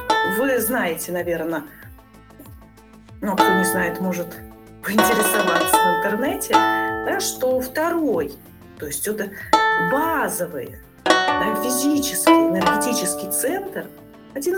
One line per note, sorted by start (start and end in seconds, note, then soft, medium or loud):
0.00 0.90 A2 medium
0.10 1.26 A4 medium
3.38 5.74 A2 soft
3.38 4.55 A4 medium
4.98 7.30 F#3 soft
4.98 5.02 F#4 medium
5.04 5.10 F#4 soft
5.11 5.18 F#4 medium
5.19 5.24 F#4 soft
5.25 5.32 F#4 soft
5.34 5.38 F#4 soft
5.39 5.46 F#4 soft
5.47 5.54 F#4 soft
5.55 5.59 F#4 medium
5.60 5.68 F#4 medium
5.73 6.48 A4 medium
6.53 8.79 A2 medium
6.53 7.26 A4 medium
9.53 11.03 A4 loud
11.06 13.40 F#3 medium
11.10 12.21 F#4 medium
11.28 12.61 D4 soft
12.27 12.61 E4 medium
12.61 14.32 D3 soft
12.66 14.32 D4 medium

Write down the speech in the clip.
вы знаете, наверное, но кто не знает, может поинтересоваться в интернете, да, что второй, то есть это базовый, да, физический, энергетический центр, один